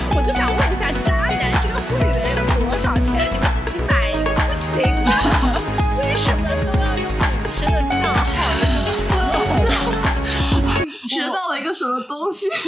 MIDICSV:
0, 0, Header, 1, 6, 480
1, 0, Start_track
1, 0, Tempo, 472441
1, 127, Time_signature, 4, 2, 24, 8
1, 11015, End_track
2, 0, Start_track
2, 0, Title_t, "Grand piano"
2, 0, Program_c, 0, 0
2, 113, Note_on_c, 0, 80, 118
2, 343, Note_off_c, 0, 80, 0
2, 352, Note_on_c, 0, 78, 110
2, 1072, Note_on_c, 0, 76, 107
2, 1101, Note_off_c, 0, 78, 0
2, 1311, Note_on_c, 0, 78, 109
2, 1327, Note_off_c, 0, 76, 0
2, 1998, Note_off_c, 0, 78, 0
2, 2030, Note_on_c, 0, 76, 102
2, 2273, Note_on_c, 0, 71, 103
2, 2286, Note_off_c, 0, 76, 0
2, 2735, Note_off_c, 0, 71, 0
2, 2751, Note_on_c, 0, 71, 85
2, 3678, Note_off_c, 0, 71, 0
2, 3950, Note_on_c, 0, 73, 95
2, 4191, Note_on_c, 0, 75, 96
2, 4206, Note_off_c, 0, 73, 0
2, 4878, Note_off_c, 0, 75, 0
2, 4913, Note_on_c, 0, 78, 110
2, 5153, Note_on_c, 0, 80, 107
2, 5167, Note_off_c, 0, 78, 0
2, 5839, Note_off_c, 0, 80, 0
2, 5874, Note_on_c, 0, 80, 111
2, 6353, Note_on_c, 0, 73, 97
2, 6375, Note_off_c, 0, 80, 0
2, 6408, Note_off_c, 0, 73, 0
2, 6593, Note_on_c, 0, 73, 93
2, 7046, Note_off_c, 0, 73, 0
2, 7791, Note_on_c, 0, 80, 116
2, 8030, Note_on_c, 0, 78, 122
2, 8046, Note_off_c, 0, 80, 0
2, 8718, Note_off_c, 0, 78, 0
2, 8748, Note_on_c, 0, 76, 101
2, 9437, Note_off_c, 0, 76, 0
2, 9470, Note_on_c, 0, 78, 99
2, 11015, Note_off_c, 0, 78, 0
2, 11015, End_track
3, 0, Start_track
3, 0, Title_t, "Synth pluck"
3, 0, Program_c, 1, 84
3, 126, Note_on_c, 1, 69, 105
3, 217, Note_off_c, 1, 69, 0
3, 247, Note_on_c, 1, 59, 65
3, 336, Note_off_c, 1, 59, 0
3, 368, Note_on_c, 1, 59, 69
3, 457, Note_off_c, 1, 59, 0
3, 488, Note_on_c, 1, 69, 94
3, 577, Note_off_c, 1, 69, 0
3, 607, Note_on_c, 1, 59, 63
3, 697, Note_off_c, 1, 59, 0
3, 728, Note_on_c, 1, 59, 68
3, 817, Note_off_c, 1, 59, 0
3, 968, Note_on_c, 1, 59, 66
3, 1057, Note_off_c, 1, 59, 0
3, 1087, Note_on_c, 1, 59, 66
3, 1177, Note_off_c, 1, 59, 0
3, 1208, Note_on_c, 1, 59, 65
3, 1297, Note_off_c, 1, 59, 0
3, 1327, Note_on_c, 1, 68, 95
3, 1951, Note_off_c, 1, 68, 0
3, 2047, Note_on_c, 1, 71, 103
3, 2137, Note_off_c, 1, 71, 0
3, 2167, Note_on_c, 1, 59, 68
3, 2257, Note_off_c, 1, 59, 0
3, 2287, Note_on_c, 1, 59, 66
3, 2377, Note_off_c, 1, 59, 0
3, 2407, Note_on_c, 1, 71, 93
3, 2496, Note_off_c, 1, 71, 0
3, 2527, Note_on_c, 1, 59, 66
3, 2617, Note_off_c, 1, 59, 0
3, 2648, Note_on_c, 1, 59, 69
3, 2737, Note_off_c, 1, 59, 0
3, 2887, Note_on_c, 1, 59, 61
3, 2976, Note_off_c, 1, 59, 0
3, 3006, Note_on_c, 1, 59, 68
3, 3096, Note_off_c, 1, 59, 0
3, 3126, Note_on_c, 1, 59, 62
3, 3216, Note_off_c, 1, 59, 0
3, 3246, Note_on_c, 1, 76, 92
3, 3871, Note_off_c, 1, 76, 0
3, 3967, Note_on_c, 1, 73, 106
3, 4057, Note_off_c, 1, 73, 0
3, 4087, Note_on_c, 1, 63, 66
3, 4177, Note_off_c, 1, 63, 0
3, 4207, Note_on_c, 1, 63, 64
3, 4297, Note_off_c, 1, 63, 0
3, 4327, Note_on_c, 1, 73, 98
3, 4416, Note_off_c, 1, 73, 0
3, 4447, Note_on_c, 1, 63, 63
3, 4537, Note_off_c, 1, 63, 0
3, 4568, Note_on_c, 1, 63, 66
3, 4657, Note_off_c, 1, 63, 0
3, 4808, Note_on_c, 1, 63, 66
3, 4897, Note_off_c, 1, 63, 0
3, 4928, Note_on_c, 1, 63, 67
3, 5017, Note_off_c, 1, 63, 0
3, 5048, Note_on_c, 1, 63, 64
3, 5137, Note_off_c, 1, 63, 0
3, 5168, Note_on_c, 1, 71, 99
3, 5792, Note_off_c, 1, 71, 0
3, 5888, Note_on_c, 1, 68, 110
3, 5977, Note_off_c, 1, 68, 0
3, 6008, Note_on_c, 1, 56, 61
3, 6097, Note_off_c, 1, 56, 0
3, 6128, Note_on_c, 1, 56, 68
3, 6217, Note_off_c, 1, 56, 0
3, 6247, Note_on_c, 1, 68, 90
3, 6337, Note_off_c, 1, 68, 0
3, 6368, Note_on_c, 1, 56, 61
3, 6457, Note_off_c, 1, 56, 0
3, 6487, Note_on_c, 1, 56, 67
3, 6576, Note_off_c, 1, 56, 0
3, 6727, Note_on_c, 1, 56, 68
3, 6817, Note_off_c, 1, 56, 0
3, 6846, Note_on_c, 1, 56, 67
3, 6937, Note_off_c, 1, 56, 0
3, 6966, Note_on_c, 1, 56, 63
3, 7056, Note_off_c, 1, 56, 0
3, 7085, Note_on_c, 1, 66, 95
3, 7711, Note_off_c, 1, 66, 0
3, 7806, Note_on_c, 1, 69, 103
3, 7897, Note_off_c, 1, 69, 0
3, 7927, Note_on_c, 1, 61, 61
3, 8016, Note_off_c, 1, 61, 0
3, 8047, Note_on_c, 1, 61, 68
3, 8137, Note_off_c, 1, 61, 0
3, 8167, Note_on_c, 1, 69, 98
3, 8256, Note_off_c, 1, 69, 0
3, 8286, Note_on_c, 1, 61, 66
3, 8377, Note_off_c, 1, 61, 0
3, 8407, Note_on_c, 1, 61, 67
3, 8497, Note_off_c, 1, 61, 0
3, 8647, Note_on_c, 1, 61, 67
3, 8736, Note_off_c, 1, 61, 0
3, 8766, Note_on_c, 1, 61, 66
3, 8857, Note_off_c, 1, 61, 0
3, 8887, Note_on_c, 1, 61, 67
3, 8977, Note_off_c, 1, 61, 0
3, 9007, Note_on_c, 1, 68, 91
3, 9631, Note_off_c, 1, 68, 0
3, 9727, Note_on_c, 1, 68, 108
3, 9817, Note_off_c, 1, 68, 0
3, 9848, Note_on_c, 1, 61, 66
3, 9937, Note_off_c, 1, 61, 0
3, 9966, Note_on_c, 1, 61, 68
3, 10057, Note_off_c, 1, 61, 0
3, 10088, Note_on_c, 1, 69, 94
3, 10177, Note_off_c, 1, 69, 0
3, 10208, Note_on_c, 1, 61, 64
3, 10297, Note_off_c, 1, 61, 0
3, 10328, Note_on_c, 1, 61, 67
3, 10417, Note_off_c, 1, 61, 0
3, 10568, Note_on_c, 1, 61, 67
3, 10657, Note_off_c, 1, 61, 0
3, 10688, Note_on_c, 1, 61, 66
3, 10777, Note_off_c, 1, 61, 0
3, 10808, Note_on_c, 1, 61, 64
3, 10897, Note_off_c, 1, 61, 0
3, 10928, Note_on_c, 1, 73, 96
3, 11015, Note_off_c, 1, 73, 0
3, 11015, End_track
4, 0, Start_track
4, 0, Title_t, "Supersaw synth"
4, 0, Program_c, 2, 81
4, 0, Note_on_c, 2, 52, 75
4, 0, Note_on_c, 2, 59, 72
4, 126, Note_on_c, 2, 54, 78
4, 126, Note_on_c, 2, 66, 87
4, 127, Note_on_c, 2, 57, 74
4, 2027, Note_off_c, 2, 66, 0
4, 2048, Note_on_c, 2, 64, 86
4, 3926, Note_off_c, 2, 52, 0
4, 3926, Note_off_c, 2, 59, 0
4, 3928, Note_off_c, 2, 54, 0
4, 3928, Note_off_c, 2, 57, 0
4, 3948, Note_off_c, 2, 64, 0
4, 3965, Note_on_c, 2, 56, 72
4, 3965, Note_on_c, 2, 68, 90
4, 3966, Note_on_c, 2, 49, 80
4, 3966, Note_on_c, 2, 51, 74
4, 3966, Note_on_c, 2, 63, 74
4, 7768, Note_off_c, 2, 51, 0
4, 7768, Note_off_c, 2, 63, 0
4, 7768, Note_off_c, 2, 68, 0
4, 7806, Note_on_c, 2, 54, 75
4, 7806, Note_on_c, 2, 57, 73
4, 7806, Note_on_c, 2, 66, 91
4, 11015, Note_off_c, 2, 49, 0
4, 11015, Note_off_c, 2, 54, 0
4, 11015, Note_off_c, 2, 56, 0
4, 11015, Note_off_c, 2, 57, 0
4, 11015, Note_off_c, 2, 66, 0
4, 11015, End_track
5, 0, Start_track
5, 0, Title_t, "Analog synth bass"
5, 0, Program_c, 3, 38
5, 6, Note_on_c, 3, 35, 88
5, 304, Note_off_c, 3, 35, 0
5, 366, Note_on_c, 3, 35, 98
5, 664, Note_off_c, 3, 35, 0
5, 726, Note_on_c, 3, 30, 92
5, 1024, Note_off_c, 3, 30, 0
5, 1086, Note_on_c, 3, 35, 87
5, 1385, Note_off_c, 3, 35, 0
5, 1446, Note_on_c, 3, 35, 85
5, 1608, Note_off_c, 3, 35, 0
5, 1686, Note_on_c, 3, 35, 88
5, 1849, Note_off_c, 3, 35, 0
5, 1927, Note_on_c, 3, 35, 88
5, 2225, Note_off_c, 3, 35, 0
5, 2286, Note_on_c, 3, 35, 96
5, 2585, Note_off_c, 3, 35, 0
5, 2647, Note_on_c, 3, 30, 92
5, 2945, Note_off_c, 3, 30, 0
5, 3006, Note_on_c, 3, 35, 86
5, 3305, Note_off_c, 3, 35, 0
5, 3367, Note_on_c, 3, 30, 96
5, 3529, Note_off_c, 3, 30, 0
5, 3607, Note_on_c, 3, 35, 99
5, 3769, Note_off_c, 3, 35, 0
5, 3848, Note_on_c, 3, 35, 102
5, 3928, Note_off_c, 3, 35, 0
5, 4207, Note_on_c, 3, 32, 96
5, 4505, Note_off_c, 3, 32, 0
5, 4568, Note_on_c, 3, 39, 93
5, 4865, Note_off_c, 3, 39, 0
5, 4927, Note_on_c, 3, 32, 85
5, 5225, Note_off_c, 3, 32, 0
5, 5288, Note_on_c, 3, 32, 82
5, 5450, Note_off_c, 3, 32, 0
5, 5527, Note_on_c, 3, 32, 95
5, 5689, Note_off_c, 3, 32, 0
5, 5767, Note_on_c, 3, 32, 89
5, 6065, Note_off_c, 3, 32, 0
5, 6127, Note_on_c, 3, 32, 98
5, 6425, Note_off_c, 3, 32, 0
5, 6487, Note_on_c, 3, 39, 93
5, 6785, Note_off_c, 3, 39, 0
5, 6847, Note_on_c, 3, 32, 81
5, 7145, Note_off_c, 3, 32, 0
5, 7208, Note_on_c, 3, 32, 80
5, 7369, Note_off_c, 3, 32, 0
5, 7447, Note_on_c, 3, 32, 92
5, 7609, Note_off_c, 3, 32, 0
5, 7687, Note_on_c, 3, 30, 90
5, 7985, Note_off_c, 3, 30, 0
5, 8047, Note_on_c, 3, 30, 99
5, 8345, Note_off_c, 3, 30, 0
5, 8407, Note_on_c, 3, 37, 93
5, 8705, Note_off_c, 3, 37, 0
5, 8767, Note_on_c, 3, 30, 85
5, 9065, Note_off_c, 3, 30, 0
5, 9127, Note_on_c, 3, 30, 84
5, 9289, Note_off_c, 3, 30, 0
5, 9367, Note_on_c, 3, 30, 90
5, 9529, Note_off_c, 3, 30, 0
5, 9607, Note_on_c, 3, 30, 90
5, 9905, Note_off_c, 3, 30, 0
5, 9965, Note_on_c, 3, 30, 95
5, 10264, Note_off_c, 3, 30, 0
5, 10327, Note_on_c, 3, 37, 91
5, 10625, Note_off_c, 3, 37, 0
5, 10686, Note_on_c, 3, 30, 83
5, 10984, Note_off_c, 3, 30, 0
5, 11015, End_track
6, 0, Start_track
6, 0, Title_t, "Drums"
6, 8, Note_on_c, 9, 42, 66
6, 109, Note_off_c, 9, 42, 0
6, 126, Note_on_c, 9, 36, 127
6, 127, Note_on_c, 9, 42, 53
6, 228, Note_off_c, 9, 36, 0
6, 228, Note_off_c, 9, 42, 0
6, 366, Note_on_c, 9, 46, 113
6, 468, Note_off_c, 9, 46, 0
6, 487, Note_on_c, 9, 37, 76
6, 487, Note_on_c, 9, 42, 61
6, 589, Note_off_c, 9, 37, 0
6, 589, Note_off_c, 9, 42, 0
6, 606, Note_on_c, 9, 36, 124
6, 607, Note_on_c, 9, 42, 53
6, 608, Note_on_c, 9, 39, 124
6, 708, Note_off_c, 9, 36, 0
6, 708, Note_off_c, 9, 42, 0
6, 709, Note_off_c, 9, 39, 0
6, 847, Note_on_c, 9, 46, 114
6, 948, Note_off_c, 9, 46, 0
6, 968, Note_on_c, 9, 42, 64
6, 1070, Note_off_c, 9, 42, 0
6, 1086, Note_on_c, 9, 36, 127
6, 1087, Note_on_c, 9, 42, 53
6, 1188, Note_off_c, 9, 36, 0
6, 1189, Note_off_c, 9, 42, 0
6, 1327, Note_on_c, 9, 46, 113
6, 1428, Note_off_c, 9, 46, 0
6, 1447, Note_on_c, 9, 42, 67
6, 1549, Note_off_c, 9, 42, 0
6, 1566, Note_on_c, 9, 36, 123
6, 1567, Note_on_c, 9, 42, 53
6, 1568, Note_on_c, 9, 39, 121
6, 1668, Note_off_c, 9, 36, 0
6, 1668, Note_off_c, 9, 42, 0
6, 1669, Note_off_c, 9, 39, 0
6, 1807, Note_on_c, 9, 37, 63
6, 1807, Note_on_c, 9, 46, 119
6, 1908, Note_off_c, 9, 37, 0
6, 1908, Note_off_c, 9, 46, 0
6, 1927, Note_on_c, 9, 42, 61
6, 2029, Note_off_c, 9, 42, 0
6, 2046, Note_on_c, 9, 36, 127
6, 2047, Note_on_c, 9, 42, 48
6, 2148, Note_off_c, 9, 36, 0
6, 2148, Note_off_c, 9, 42, 0
6, 2287, Note_on_c, 9, 46, 111
6, 2389, Note_off_c, 9, 46, 0
6, 2408, Note_on_c, 9, 37, 79
6, 2408, Note_on_c, 9, 42, 64
6, 2509, Note_off_c, 9, 37, 0
6, 2509, Note_off_c, 9, 42, 0
6, 2526, Note_on_c, 9, 36, 127
6, 2527, Note_on_c, 9, 42, 53
6, 2528, Note_on_c, 9, 39, 121
6, 2628, Note_off_c, 9, 36, 0
6, 2629, Note_off_c, 9, 42, 0
6, 2630, Note_off_c, 9, 39, 0
6, 2767, Note_on_c, 9, 46, 113
6, 2869, Note_off_c, 9, 46, 0
6, 2887, Note_on_c, 9, 36, 66
6, 2889, Note_on_c, 9, 42, 67
6, 2988, Note_off_c, 9, 36, 0
6, 2990, Note_off_c, 9, 42, 0
6, 3006, Note_on_c, 9, 36, 127
6, 3007, Note_on_c, 9, 42, 52
6, 3108, Note_off_c, 9, 36, 0
6, 3109, Note_off_c, 9, 42, 0
6, 3248, Note_on_c, 9, 46, 115
6, 3349, Note_off_c, 9, 46, 0
6, 3368, Note_on_c, 9, 42, 63
6, 3470, Note_off_c, 9, 42, 0
6, 3487, Note_on_c, 9, 36, 118
6, 3488, Note_on_c, 9, 42, 49
6, 3489, Note_on_c, 9, 39, 115
6, 3588, Note_off_c, 9, 36, 0
6, 3590, Note_off_c, 9, 42, 0
6, 3591, Note_off_c, 9, 39, 0
6, 3728, Note_on_c, 9, 37, 66
6, 3728, Note_on_c, 9, 46, 119
6, 3830, Note_off_c, 9, 37, 0
6, 3830, Note_off_c, 9, 46, 0
6, 3849, Note_on_c, 9, 42, 59
6, 3951, Note_off_c, 9, 42, 0
6, 3967, Note_on_c, 9, 36, 121
6, 3968, Note_on_c, 9, 42, 51
6, 4068, Note_off_c, 9, 36, 0
6, 4070, Note_off_c, 9, 42, 0
6, 4208, Note_on_c, 9, 46, 105
6, 4309, Note_off_c, 9, 46, 0
6, 4328, Note_on_c, 9, 37, 83
6, 4328, Note_on_c, 9, 42, 66
6, 4430, Note_off_c, 9, 37, 0
6, 4430, Note_off_c, 9, 42, 0
6, 4447, Note_on_c, 9, 36, 125
6, 4448, Note_on_c, 9, 42, 53
6, 4449, Note_on_c, 9, 39, 123
6, 4549, Note_off_c, 9, 36, 0
6, 4550, Note_off_c, 9, 42, 0
6, 4551, Note_off_c, 9, 39, 0
6, 4687, Note_on_c, 9, 46, 109
6, 4789, Note_off_c, 9, 46, 0
6, 4808, Note_on_c, 9, 42, 66
6, 4910, Note_off_c, 9, 42, 0
6, 4927, Note_on_c, 9, 36, 121
6, 4927, Note_on_c, 9, 42, 50
6, 5029, Note_off_c, 9, 36, 0
6, 5029, Note_off_c, 9, 42, 0
6, 5167, Note_on_c, 9, 46, 110
6, 5269, Note_off_c, 9, 46, 0
6, 5288, Note_on_c, 9, 42, 65
6, 5390, Note_off_c, 9, 42, 0
6, 5407, Note_on_c, 9, 36, 118
6, 5408, Note_on_c, 9, 42, 48
6, 5409, Note_on_c, 9, 39, 111
6, 5509, Note_off_c, 9, 36, 0
6, 5510, Note_off_c, 9, 42, 0
6, 5511, Note_off_c, 9, 39, 0
6, 5648, Note_on_c, 9, 37, 66
6, 5648, Note_on_c, 9, 46, 106
6, 5749, Note_off_c, 9, 37, 0
6, 5749, Note_off_c, 9, 46, 0
6, 5768, Note_on_c, 9, 42, 61
6, 5870, Note_off_c, 9, 42, 0
6, 5887, Note_on_c, 9, 36, 117
6, 5887, Note_on_c, 9, 42, 53
6, 5989, Note_off_c, 9, 36, 0
6, 5989, Note_off_c, 9, 42, 0
6, 6127, Note_on_c, 9, 46, 99
6, 6229, Note_off_c, 9, 46, 0
6, 6247, Note_on_c, 9, 37, 82
6, 6247, Note_on_c, 9, 42, 67
6, 6349, Note_off_c, 9, 37, 0
6, 6349, Note_off_c, 9, 42, 0
6, 6367, Note_on_c, 9, 36, 122
6, 6367, Note_on_c, 9, 42, 53
6, 6368, Note_on_c, 9, 39, 120
6, 6468, Note_off_c, 9, 42, 0
6, 6469, Note_off_c, 9, 36, 0
6, 6469, Note_off_c, 9, 39, 0
6, 6607, Note_on_c, 9, 46, 106
6, 6709, Note_off_c, 9, 46, 0
6, 6728, Note_on_c, 9, 36, 58
6, 6729, Note_on_c, 9, 42, 69
6, 6829, Note_off_c, 9, 36, 0
6, 6830, Note_off_c, 9, 42, 0
6, 6847, Note_on_c, 9, 36, 117
6, 6848, Note_on_c, 9, 42, 54
6, 6949, Note_off_c, 9, 36, 0
6, 6949, Note_off_c, 9, 42, 0
6, 7088, Note_on_c, 9, 46, 112
6, 7189, Note_off_c, 9, 46, 0
6, 7208, Note_on_c, 9, 42, 69
6, 7310, Note_off_c, 9, 42, 0
6, 7327, Note_on_c, 9, 36, 110
6, 7328, Note_on_c, 9, 42, 54
6, 7329, Note_on_c, 9, 39, 117
6, 7429, Note_off_c, 9, 36, 0
6, 7429, Note_off_c, 9, 42, 0
6, 7430, Note_off_c, 9, 39, 0
6, 7568, Note_on_c, 9, 37, 67
6, 7568, Note_on_c, 9, 46, 109
6, 7669, Note_off_c, 9, 37, 0
6, 7669, Note_off_c, 9, 46, 0
6, 7688, Note_on_c, 9, 42, 66
6, 7789, Note_off_c, 9, 42, 0
6, 7807, Note_on_c, 9, 36, 123
6, 7807, Note_on_c, 9, 42, 56
6, 7908, Note_off_c, 9, 36, 0
6, 7909, Note_off_c, 9, 42, 0
6, 8047, Note_on_c, 9, 46, 105
6, 8149, Note_off_c, 9, 46, 0
6, 8169, Note_on_c, 9, 37, 82
6, 8169, Note_on_c, 9, 42, 72
6, 8270, Note_off_c, 9, 37, 0
6, 8270, Note_off_c, 9, 42, 0
6, 8286, Note_on_c, 9, 36, 113
6, 8288, Note_on_c, 9, 42, 59
6, 8289, Note_on_c, 9, 39, 119
6, 8388, Note_off_c, 9, 36, 0
6, 8390, Note_off_c, 9, 42, 0
6, 8391, Note_off_c, 9, 39, 0
6, 8527, Note_on_c, 9, 46, 101
6, 8629, Note_off_c, 9, 46, 0
6, 8648, Note_on_c, 9, 42, 70
6, 8749, Note_off_c, 9, 42, 0
6, 8767, Note_on_c, 9, 36, 120
6, 8767, Note_on_c, 9, 42, 56
6, 8868, Note_off_c, 9, 36, 0
6, 8869, Note_off_c, 9, 42, 0
6, 9008, Note_on_c, 9, 46, 103
6, 9109, Note_off_c, 9, 46, 0
6, 9128, Note_on_c, 9, 42, 71
6, 9230, Note_off_c, 9, 42, 0
6, 9246, Note_on_c, 9, 36, 117
6, 9248, Note_on_c, 9, 42, 52
6, 9249, Note_on_c, 9, 39, 112
6, 9348, Note_off_c, 9, 36, 0
6, 9349, Note_off_c, 9, 42, 0
6, 9350, Note_off_c, 9, 39, 0
6, 9488, Note_on_c, 9, 37, 65
6, 9488, Note_on_c, 9, 46, 105
6, 9590, Note_off_c, 9, 37, 0
6, 9590, Note_off_c, 9, 46, 0
6, 9607, Note_on_c, 9, 42, 64
6, 9709, Note_off_c, 9, 42, 0
6, 9726, Note_on_c, 9, 36, 121
6, 9727, Note_on_c, 9, 42, 55
6, 9828, Note_off_c, 9, 36, 0
6, 9829, Note_off_c, 9, 42, 0
6, 9967, Note_on_c, 9, 46, 106
6, 10069, Note_off_c, 9, 46, 0
6, 10088, Note_on_c, 9, 37, 80
6, 10088, Note_on_c, 9, 42, 67
6, 10189, Note_off_c, 9, 37, 0
6, 10189, Note_off_c, 9, 42, 0
6, 10206, Note_on_c, 9, 36, 115
6, 10207, Note_on_c, 9, 42, 59
6, 10208, Note_on_c, 9, 39, 127
6, 10308, Note_off_c, 9, 36, 0
6, 10308, Note_off_c, 9, 42, 0
6, 10309, Note_off_c, 9, 39, 0
6, 10447, Note_on_c, 9, 46, 101
6, 10549, Note_off_c, 9, 46, 0
6, 10567, Note_on_c, 9, 36, 63
6, 10569, Note_on_c, 9, 42, 74
6, 10668, Note_off_c, 9, 36, 0
6, 10670, Note_off_c, 9, 42, 0
6, 10686, Note_on_c, 9, 36, 118
6, 10687, Note_on_c, 9, 42, 56
6, 10788, Note_off_c, 9, 36, 0
6, 10789, Note_off_c, 9, 42, 0
6, 10927, Note_on_c, 9, 37, 61
6, 10927, Note_on_c, 9, 46, 106
6, 11015, Note_off_c, 9, 37, 0
6, 11015, Note_off_c, 9, 46, 0
6, 11015, End_track
0, 0, End_of_file